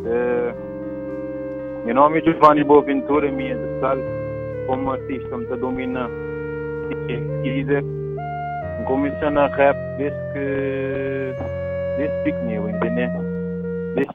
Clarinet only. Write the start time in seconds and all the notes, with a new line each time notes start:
0.06 C5
2.63 D5
3.12 C5
4.54 B4
5.00 A4
5.46 A#4
7.29 C5
7.72 G4
8.18 F5
8.62 D#5
10.00 D5
10.46 C5
10.92 C#5
12.73 D#5
13.18 A#4
13.63 A#4